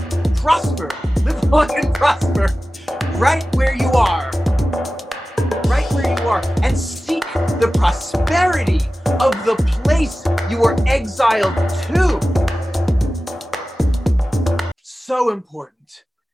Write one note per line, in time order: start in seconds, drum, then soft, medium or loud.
0.11 closed hi-hat soft
0.11 darbuka dum medium
0.11 cabasa medium
0.25 kick medium
0.25 closed hi-hat soft
0.25 cabasa soft
0.37 closed hi-hat soft
0.37 cabasa soft
0.51 darbuka tek medium
0.51 cabasa soft
0.64 closed hi-hat soft
0.64 mid tom medium
0.64 cabasa medium
0.77 closed hi-hat soft
0.77 cabasa soft
0.90 finger snap loud
0.90 closed hi-hat medium
0.90 cabasa soft
1.04 kick medium
1.04 cabasa soft
1.16 kick loud
1.16 cabasa medium
1.30 closed hi-hat soft
1.30 darbuka ka soft
1.30 darbuka tek medium
1.30 cabasa soft
1.43 kick loud
1.43 closed hi-hat medium
1.43 mid tom medium
1.43 cabasa soft
1.56 cabasa soft
1.69 darbuka ka medium
1.69 darbuka tek medium
1.69 cabasa medium
1.83 kick medium
1.83 closed hi-hat soft
1.83 darbuka dum medium
1.83 cabasa soft
1.95 finger snap loud
1.95 closed hi-hat medium
1.95 cabasa soft
2.09 cabasa soft
2.21 closed hi-hat medium
2.21 mid tom medium
2.21 darbuka dum medium
2.21 cabasa medium
2.35 kick medium
2.35 closed hi-hat soft
2.35 cabasa soft
2.48 closed hi-hat soft
2.48 cabasa soft
2.62 cabasa soft
2.74 cabasa medium
2.88 closed hi-hat soft
2.88 darbuka ka soft
2.88 darbuka tek medium
2.88 cabasa soft
3.01 finger snap loud
3.01 closed hi-hat medium
3.01 mid tom medium
3.01 cabasa soft
3.15 darbuka dum medium
3.15 cabasa soft
3.27 darbuka ka medium
3.27 cabasa medium
3.41 closed hi-hat soft
3.41 cabasa soft
3.53 kick loud
3.53 closed hi-hat medium
3.53 cabasa soft
3.67 finger snap soft
3.67 cabasa soft
3.80 closed hi-hat soft
3.80 mid tom medium
3.80 darbuka ka medium
3.80 darbuka tek medium
3.80 cabasa medium
3.94 kick medium
3.94 closed hi-hat soft
3.94 darbuka dum medium
3.94 cabasa soft
4.06 finger snap loud
4.06 closed hi-hat medium
4.06 cabasa soft
4.20 cabasa soft
4.33 closed hi-hat medium
4.33 darbuka dum medium
4.33 cabasa medium
4.46 kick loud
4.46 closed hi-hat soft
4.46 darbuka tek medium
4.46 cabasa soft
4.59 closed hi-hat medium
4.59 mid tom medium
4.59 cabasa soft
4.73 darbuka tek medium
4.73 cabasa soft
4.85 closed hi-hat soft
4.85 cabasa medium
4.99 closed hi-hat soft
4.99 cabasa soft
5.12 finger snap loud
5.12 closed hi-hat medium
5.12 cabasa soft
5.25 cabasa soft
5.38 cross-stick medium
5.38 closed hi-hat soft
5.38 mid tom medium
5.38 cabasa medium
5.51 cross-stick medium
5.51 closed hi-hat soft
5.51 darbuka ka medium
5.51 darbuka tek medium
5.51 cabasa soft
5.64 kick loud
5.64 closed hi-hat medium
5.64 crash loud
5.64 cabasa soft
5.78 darbuka ka medium
5.78 cabasa soft
5.91 mid tom medium
5.91 cabasa medium
6.04 closed hi-hat soft
6.04 darbuka tek medium
6.04 darbuka dum medium
6.04 cabasa soft
6.17 finger snap loud
6.17 closed hi-hat medium
6.17 cabasa soft
6.31 cabasa soft
6.43 closed hi-hat soft
6.43 darbuka ka soft
6.43 darbuka dum medium
6.43 cabasa medium
6.57 kick medium
6.57 closed hi-hat soft
6.57 cabasa soft
6.69 closed hi-hat medium
6.69 mid tom medium
6.69 cabasa soft
6.83 cabasa soft
6.96 cabasa medium
7.09 closed hi-hat soft
7.09 darbuka ka medium
7.09 cabasa soft
7.22 finger snap loud
7.22 closed hi-hat medium
7.22 cabasa soft
7.35 darbuka tek medium
7.35 darbuka dum medium
7.35 cabasa soft
7.48 mid tom medium
7.48 cabasa medium
7.62 closed hi-hat soft
7.62 cabasa soft
7.74 kick loud
7.74 closed hi-hat medium
7.74 cabasa soft
7.88 finger snap soft
7.88 darbuka ka medium
7.88 cabasa soft
8.01 closed hi-hat soft
8.01 cabasa medium
8.14 kick medium
8.14 closed hi-hat soft
8.14 darbuka tek medium
8.14 darbuka dum medium
8.14 cabasa soft
8.27 finger snap loud
8.27 closed hi-hat medium
8.27 mid tom medium
8.27 cabasa soft
8.41 cabasa soft
8.53 closed hi-hat medium
8.53 darbuka ka medium
8.53 darbuka dum medium
8.53 cabasa medium
8.67 kick loud
8.67 closed hi-hat soft
8.67 cabasa soft
8.80 closed hi-hat medium
8.80 cabasa soft
8.94 cabasa soft
9.06 closed hi-hat soft
9.06 mid tom medium
9.06 darbuka tek medium
9.06 cabasa medium
9.20 closed hi-hat soft
9.20 cabasa soft
9.32 finger snap loud
9.32 closed hi-hat medium
9.32 cabasa soft
9.46 cabasa soft
9.59 kick loud
9.59 cabasa medium
9.72 closed hi-hat soft
9.72 darbuka tek soft
9.72 cabasa soft
9.85 kick loud
9.85 closed hi-hat medium
9.85 mid tom medium
9.85 cabasa soft
9.99 darbuka ka medium
9.99 cabasa soft
10.11 cabasa medium
10.25 closed hi-hat soft
10.25 darbuka tek medium
10.25 darbuka dum medium
10.25 cabasa soft
10.38 finger snap loud
10.38 closed hi-hat medium
10.38 cabasa medium
10.52 cabasa soft
10.64 closed hi-hat soft
10.64 mid tom medium
10.64 darbuka ka medium
10.64 darbuka dum medium
10.64 cabasa medium
10.78 kick loud
10.78 closed hi-hat soft
10.78 cabasa soft
10.90 closed hi-hat soft
10.90 cabasa soft
11.04 cabasa soft
11.17 cabasa medium
11.31 closed hi-hat soft
11.31 darbuka ka medium
11.31 cabasa soft
11.43 finger snap loud
11.43 closed hi-hat medium
11.43 mid tom medium
11.43 cabasa soft
11.57 darbuka tek medium
11.57 darbuka dum medium
11.57 cabasa soft
11.69 cabasa medium
11.83 closed hi-hat soft
11.83 cabasa soft
11.95 kick loud
11.95 closed hi-hat medium
11.95 cabasa soft
12.09 finger snap soft
12.09 darbuka ka medium
12.09 cabasa soft
12.22 closed hi-hat soft
12.22 mid tom medium
12.22 cabasa medium
12.35 kick medium
12.35 closed hi-hat soft
12.35 darbuka tek medium
12.35 darbuka dum loud
12.35 cabasa soft
12.48 finger snap loud
12.48 closed hi-hat medium
12.48 cabasa soft
12.62 cabasa soft
12.74 closed hi-hat soft
12.74 darbuka ka soft
12.74 darbuka dum medium
12.74 cabasa medium
12.88 kick loud
12.88 closed hi-hat soft
12.88 cabasa soft
13.01 closed hi-hat soft
13.01 mid tom medium
13.01 cabasa soft
13.15 cabasa soft
13.27 closed hi-hat soft
13.27 darbuka tek medium
13.27 cabasa medium
13.41 closed hi-hat soft
13.41 cabasa soft
13.53 finger snap loud
13.53 closed hi-hat medium
13.53 cabasa soft
13.68 cabasa soft
13.80 kick loud
13.80 mid tom medium
13.80 cabasa medium
13.94 closed hi-hat soft
13.94 darbuka tek soft
13.94 cabasa soft
14.06 kick loud
14.06 closed hi-hat medium
14.06 cabasa soft
14.19 darbuka ka medium
14.19 cabasa soft
14.33 mid tom medium
14.33 cabasa medium
14.46 closed hi-hat soft
14.46 darbuka tek medium
14.46 darbuka dum medium
14.46 cabasa soft
14.59 finger snap loud
14.59 closed hi-hat medium
14.59 cabasa soft